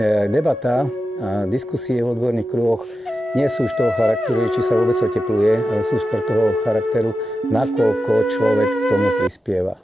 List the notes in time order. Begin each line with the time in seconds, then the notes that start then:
Already playing: C#5
0.76 F#4
3.06 E5 F#5
4.34 F#4
5.45 A4
7.44 C#4
7.77 B4